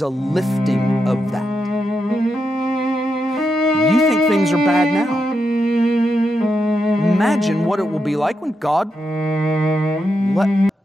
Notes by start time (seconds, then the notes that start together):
0.14 C3 G3
1.29 G#3
2.10 A#3
2.34 C4
3.37 D#4
4.36 D4
5.07 C4
5.31 A#3
6.40 G#3
8.95 D#3
10.04 G3